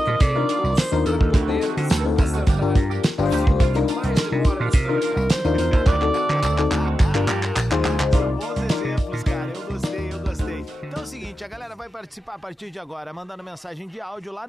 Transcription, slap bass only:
0.07 A#2
0.21 C3
0.64 C2
0.92 D#2
1.05 E2
1.21 D#2
1.34 D2
1.77 D3
1.91 D2
2.19 D2
2.47 G1
2.62 G1
2.75 G2
3.18 G1
3.32 D2
3.47 C#2
3.60 C2
4.04 C2
4.32 C3
4.60 A#2
4.74 C3
5.16 C2
5.45 D#2
5.58 E2
5.73 D#2
5.86 D2
6.29 D3
6.43 D2
6.71 D2
7.00 G1
7.14 G1
7.28 G2
7.56 A#1
7.71 D#2
7.85 D2
7.99 C#2
8.13 C2
8.56 C2
8.70 muted slap bass stroke
8.85 C3
9.13 A#2
9.26 C3
9.70 C2
9.98 D#2
10.11 E2
10.26 D#2
10.39 D2
10.83 D3
10.96 D2
11.24 D2
11.53 G1
11.67 G1
11.81 G2
12.24 G1
12.37 A1
12.53 G#1

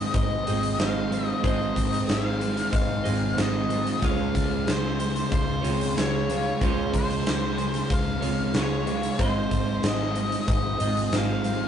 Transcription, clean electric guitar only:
Already playing: G#3 C4 F4 C5 D#5
0.47 G#3 C4 F4 C5 D#5
0.78 G#3 C4 F4 C5 D#5
1.42 G#3 C4 F4 C5 D#5
3.04 G#3 C4 F4 C5 D#5
3.36 G#3 C4 F4 C5 D#5
4.00 C#3 G#3 F4 G#4 C#5
5.62 C#3 G#3 C4 F4 G#4 C#5
5.96 C#3 G#3 F4 G#4 C#5
6.60 C#3 G#3 F4 G#4 C#5
8.21 C#3 G#3 C4 F4 G#4 C#5
8.54 C#3 G#3 F4 G#4 C#5
9.19 G#3 C4 F4 C5 D#5
10.80 G#3 C4 F4 C5 D#5
11.11 G#3 C4 F4 C5 D#5

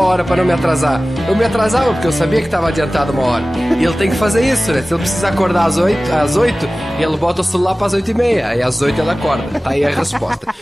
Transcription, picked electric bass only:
0.00 A1
0.28 C2
1.17 E2
1.47 G1
1.77 E1
2.07 D2
2.36 E1
2.65 G1
3.27 E1
3.55 B1
3.84 E1
4.43 A1
4.73 E1
5.03 G1
5.91 B1
6.22 D2
6.51 A1
6.81 D2
7.09 E1
7.40 F#2
7.70 A1
8.01 E2
8.31 A1
8.90 A1
9.19 D2
9.48 E1
9.81 F#2
10.09 A1

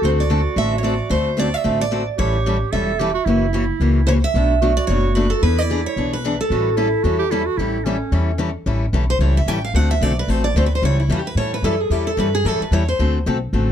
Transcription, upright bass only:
0.02 D2
0.56 A1
1.10 D2
1.65 A1
2.18 A1
2.73 E1
3.26 F#1
3.80 C#2
4.34 B1
4.88 F#1
5.42 E2
5.96 B1
6.50 A1
7.04 E2
7.57 A1
8.12 E2
8.66 A1
8.93 B1
9.19 C#2
9.46 A1
9.74 D2
10.01 B1
10.28 A1
10.55 D2
10.82 C#2
11.09 E2
11.35 A2
11.62 F#2
11.90 E2
12.17 G2
12.44 F#2
12.60 muted upright bass stroke
12.71 E2
12.99 D2
13.26 B1
13.53 A1

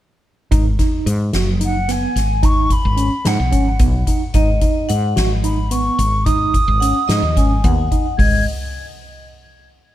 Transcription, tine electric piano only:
0.51 D#4
0.79 D#4
1.34 F#4
1.61 D#4
1.89 B3
2.43 D#4
2.97 C#4
3.25 D#4
3.52 C#4
3.79 B3
4.08 D#4
4.35 D#4
4.61 D#4
5.16 F#4
5.44 D#4
5.71 B3
6.26 D#4
6.81 C#4
7.09 D#4
7.37 C#4
7.64 B3
7.92 D#4
8.18 G#3

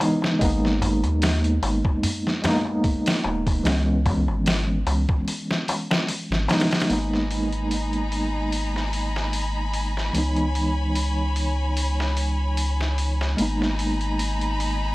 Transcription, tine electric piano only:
0.00 E3 G#3 B3 D#4
0.39 G#3 A#3 B3
0.45 D#4
2.42 G#3 A#3 B3
2.47 D#4
3.63 E3 G#3 B3
3.68 C#4
6.48 E3 G#3 B3 D#4
6.88 G#3 A#3 B3
6.93 D#4
10.13 E3 G#3 B3
10.18 D#4
13.37 G#3 A#3 B3
13.42 D#4

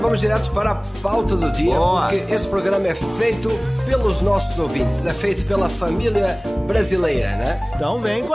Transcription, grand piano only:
0.07 D#5
0.25 C5
0.36 A#4
1.11 A#3 D4 F4 A4
1.42 F5
1.72 D5
2.02 D5
2.30 A#3 D4 F4 A4 D#5
2.43 D5
2.61 A#4
2.72 A4
2.91 A#4
3.01 A#3 D4 F4 A4
3.31 A#3 D4 F4 A4
3.50 A#4
3.79 C5
4.07 D5
4.38 F5
4.67 A#3 D4 D#4 G4
4.80 D#5
4.93 A#4
4.98 C5
5.10 A#4
5.55 A#3 D4 D#4 G4
5.85 A#3 D4 F4 A4
6.15 F5
6.44 A#3 D4 F4 A4 D5
6.73 D5
7.02 D#5
7.15 D5
7.32 F5
7.43 G5
7.62 A5
7.72 F5
8.02 C5
8.20 A3 C4 F4 F#4 D5

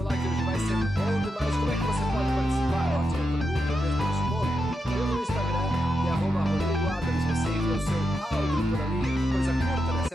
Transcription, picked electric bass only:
0.10 E1
0.54 A1
0.82 G1
0.97 G1
1.24 muted picked electric bass stroke
1.40 D2
1.68 A1
1.83 G1
2.11 C2
2.69 E1
3.13 D2
3.40 E1
3.56 D2
3.98 G1
4.27 E1
4.42 E1
4.70 muted picked electric bass stroke
4.85 B1
5.14 muted picked electric bass stroke
5.29 G1
5.71 E1
6.15 G1
6.59 E2
6.87 G1
7.02 E1
7.45 A1
7.73 G1
7.87 G1
8.16 muted picked electric bass stroke
8.31 D2
8.59 A1
8.74 G1
9.02 C2
9.60 E1
10.04 D2

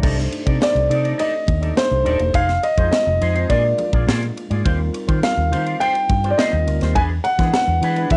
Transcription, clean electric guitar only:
0.02 D#4 A4 D5
0.17 muted clean electric guitar stroke
0.32 muted clean electric guitar stroke
0.46 D#4 A4 D5
0.61 muted clean electric guitar stroke
0.75 muted clean electric guitar stroke
0.89 D#4 A4 D5
1.04 D#4 A4 D5
1.18 D#4 A4 D5
1.33 muted clean electric guitar stroke
1.47 muted clean electric guitar stroke
1.61 D#4 A4 D5
1.91 muted clean electric guitar stroke
2.04 D#4 A4 D5
2.19 muted clean electric guitar stroke
2.34 D#4 G#4 C5
2.48 muted clean electric guitar stroke
2.63 muted clean electric guitar stroke
2.78 D#4 G#4 C5
2.92 muted clean electric guitar stroke
3.06 muted clean electric guitar stroke
3.21 D#4 G#4 C5
3.35 D#4 G#4 C5
3.50 F4 G#4 D5
3.64 muted clean electric guitar stroke
3.79 muted clean electric guitar stroke
3.93 F4 G#4 D5
4.08 F4 G#4 D5
4.23 muted clean electric guitar stroke
4.37 muted clean electric guitar stroke
4.51 F4 G#4 D5
4.65 F4 G4 C5
4.79 muted clean electric guitar stroke
4.93 muted clean electric guitar stroke
5.08 F4 G4 C5
5.22 muted clean electric guitar stroke
5.37 muted clean electric guitar stroke
5.51 F4 G4 C5
5.66 F4 G4 C5
5.80 F4 G4 C5
5.95 muted clean electric guitar stroke
6.09 muted clean electric guitar stroke
6.24 F4 G4 C5
6.38 F4 G4 C5
6.53 muted clean electric guitar stroke
6.67 muted clean electric guitar stroke
6.82 F4 G4 C5
6.96 D4 G#4 B4
7.11 muted clean electric guitar stroke
7.25 muted clean electric guitar stroke
7.39 D4 G#4 B4
7.54 muted clean electric guitar stroke
7.68 muted clean electric guitar stroke
7.83 D4 G#4 B4
7.97 D4 G#4 B4
8.11 muted clean electric guitar stroke

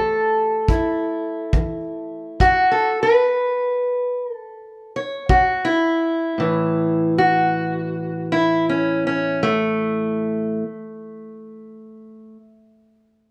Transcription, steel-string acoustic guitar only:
Already playing: E3 A3 A4
0.69 E2 E4
1.54 E3
2.40 A2 F#4
2.71 A4
3.03 B4
4.33 A4
4.96 C#5
5.29 A#2 F#4
5.65 E4
6.38 A2 E3
7.18 F#4
8.32 E4
8.69 C#4
9.07 C#4
9.43 A3

